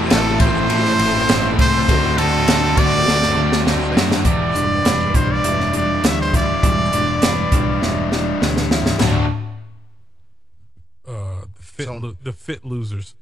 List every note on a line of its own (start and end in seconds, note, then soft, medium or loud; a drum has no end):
0.00 0.11 A3 medium
0.00 0.11 C4 medium
0.00 0.11 E4 medium
0.00 4.22 A4 medium
0.00 1.86 E5 medium
0.00 1.87 B5 medium
0.00 1.86 C6 medium
0.09 0.39 A1 medium
0.09 0.38 A2 loud
0.09 0.38 E3 loud
0.09 0.39 A3 loud
0.09 0.40 C4 loud
0.09 0.39 E4 loud
0.09 0.39 A4 medium
0.09 snare loud
0.09 ride loud
0.39 0.68 A1 medium
0.39 0.68 A2 medium
0.39 0.68 E3 medium
0.39 0.69 A3 medium
0.39 0.69 C4 medium
0.39 0.70 E4 loud
0.39 1.55 C5 loud
0.39 kick medium
0.39 ride medium
0.69 0.98 A1 medium
0.69 0.98 A2 loud
0.69 0.99 E3 loud
0.69 0.99 A3 loud
0.69 0.99 C4 loud
0.69 0.99 E4 loud
0.69 ride loud
0.85 snare soft
0.99 1.27 A1 medium
0.99 1.28 A2 medium
0.99 1.28 E3 medium
0.99 1.29 A3 medium
0.99 1.29 C4 loud
0.99 1.29 E4 medium
0.99 ride medium
1.29 1.57 A1 medium
1.29 1.57 A2 medium
1.29 1.58 E3 medium
1.29 1.58 A3 loud
1.29 1.58 C4 loud
1.29 1.59 E4 loud
1.29 snare loud
1.29 ride loud
1.59 1.87 C2 medium
1.59 1.87 A2 medium
1.59 1.87 E3 loud
1.59 1.87 A3 loud
1.59 1.87 C4 loud
1.59 1.87 E4 loud
1.59 2.19 C5 loud
1.59 kick medium
1.59 ride medium
1.88 2.16 D2 loud
1.88 2.17 D3 loud
1.88 2.17 A3 loud
1.88 2.17 C4 loud
1.88 2.18 D4 loud
1.88 2.18 F#4 loud
1.88 4.24 F#5 medium
1.88 4.24 C6 medium
1.88 4.24 D6 loud
1.88 kick loud
1.88 ride loud
2.18 2.46 D2 medium
2.18 2.46 D3 medium
2.18 2.47 A3 medium
2.18 2.46 C4 loud
2.18 2.47 D4 loud
2.18 2.47 F#4 loud
2.18 2.80 A4 loud
2.18 ride medium
2.47 2.76 D2 loud
2.47 2.76 D3 loud
2.47 2.77 A3 loud
2.47 2.76 C4 loud
2.47 2.77 D4 loud
2.47 2.77 F#4 loud
2.47 snare loud
2.47 ride loud
2.77 3.05 D2 medium
2.77 3.05 D3 medium
2.77 3.05 A3 medium
2.77 3.06 C4 loud
2.77 3.06 D4 loud
2.77 3.06 F#4 medium
2.77 3.67 D5 loud
2.77 kick loud
2.77 ride medium
3.06 3.35 D2 loud
3.06 3.35 D3 loud
3.06 3.36 A3 loud
3.06 3.36 C4 medium
3.06 3.36 D4 loud
3.06 3.36 F#4 loud
3.06 snare medium
3.23 snare medium
3.36 3.64 D2 medium
3.36 3.64 D3 loud
3.36 3.65 A3 loud
3.36 3.65 C4 loud
3.36 3.65 D4 loud
3.36 3.65 F#4 loud
3.52 snare medium
3.65 3.94 D2 loud
3.65 3.94 D3 medium
3.65 3.95 A3 loud
3.65 3.95 C4 loud
3.65 3.96 D4 loud
3.65 3.96 F#4 loud
3.65 snare medium
3.96 4.24 F#2 medium
3.96 4.24 D3 medium
3.96 4.24 A3 medium
3.96 4.24 C4 medium
3.96 4.24 D4 loud
3.96 4.24 F#4 medium
3.96 snare loud
4.12 snare medium
4.25 4.50 E1 medium
4.25 4.53 E3 medium
4.25 4.53 G3 medium
4.25 4.53 B3 medium
4.25 5.17 D5 loud
4.25 kick medium
4.25 closed hi-hat medium
4.55 4.80 E1 medium
4.55 4.82 E3 medium
4.55 4.82 G3 medium
4.55 5.14 D4 medium
4.55 closed hi-hat medium
4.84 5.10 E1 medium
4.84 5.12 E3 medium
4.84 5.12 G3 medium
4.84 6.33 B4 medium
4.84 snare loud
4.84 closed hi-hat medium
5.14 5.39 B1 medium
5.14 5.41 E3 medium
5.14 5.41 G3 medium
5.14 5.73 D4 medium
5.14 5.33 C5 medium
5.14 kick medium
5.14 closed hi-hat medium
5.32 5.75 D5 loud
5.44 5.94 E1 medium
5.44 5.71 E3 medium
5.44 5.71 G3 medium
5.44 6.32 E4 medium
5.44 closed hi-hat medium
5.60 snare soft
5.73 6.01 E3 medium
5.73 6.01 G3 medium
5.73 6.92 D4 medium
5.73 6.09 D5 medium
5.73 closed hi-hat medium
6.04 6.53 D2 medium
6.04 6.31 E3 medium
6.04 6.31 G3 medium
6.04 6.20 E5 medium
6.04 snare loud
6.04 closed hi-hat medium
6.21 6.34 C5 medium
6.34 6.60 E3 medium
6.34 6.61 G3 medium
6.34 7.80 E4 medium
6.34 8.39 D5 loud
6.34 kick medium
6.34 closed hi-hat medium
6.63 6.88 E1 loud
6.63 6.90 E3 medium
6.63 6.90 G3 medium
6.63 kick loud
6.63 closed hi-hat medium
6.92 7.17 E1 medium
6.92 7.20 E3 medium
6.92 7.20 G3 medium
6.92 7.51 D4 medium
6.92 closed hi-hat medium
7.22 7.47 E1 medium
7.22 7.50 E3 medium
7.22 7.50 G3 medium
7.22 8.71 B4 medium
7.22 snare loud
7.22 closed hi-hat medium
7.52 7.77 B1 medium
7.52 7.80 E3 medium
7.52 7.80 G3 medium
7.52 8.10 D4 medium
7.52 kick medium
7.52 closed hi-hat medium
7.81 8.32 E1 medium
7.81 8.09 E3 medium
7.81 8.09 G3 medium
7.81 8.70 E4 medium
7.81 snare medium
8.11 8.39 E3 medium
8.11 8.39 G3 medium
8.11 9.00 D4 medium
8.11 snare medium
8.42 8.91 D2 medium
8.42 8.69 E3 medium
8.42 8.69 G3 medium
8.42 snare medium
8.57 snare medium
8.71 8.98 E3 medium
8.71 8.98 G3 medium
8.71 9.00 E4 medium
8.71 snare loud
8.86 snare medium
8.99 9.29 D2 medium
8.99 9.24 D3 loud
8.99 9.25 F#3 loud
8.99 9.25 A3 loud
8.99 9.25 D4 loud
8.99 9.25 F#4 loud
8.99 snare medium
8.99 floor tom loud
8.99 crash medium